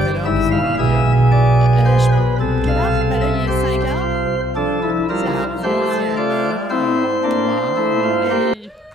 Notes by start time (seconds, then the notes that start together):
Already playing: G4
0.25 G#1 G#2 E4 E5
0.51 F5
0.78 B1 B2 G#4 E5
1.31 D5
1.85 C5
2.12 B4
2.40 C2 C3 A4
2.67 F5
3.21 E5
3.48 G4 C5
4.01 F4
4.55 F3 D4 A4
4.83 E4
5.10 G3 F4 A#4
5.63 A3 G4 C5
5.90 A4
6.17 F4 D5
6.70 C4 E4 C5
7.24 A#3 D4
7.76 A3 E4
8.03 F4
8.30 A#3 G4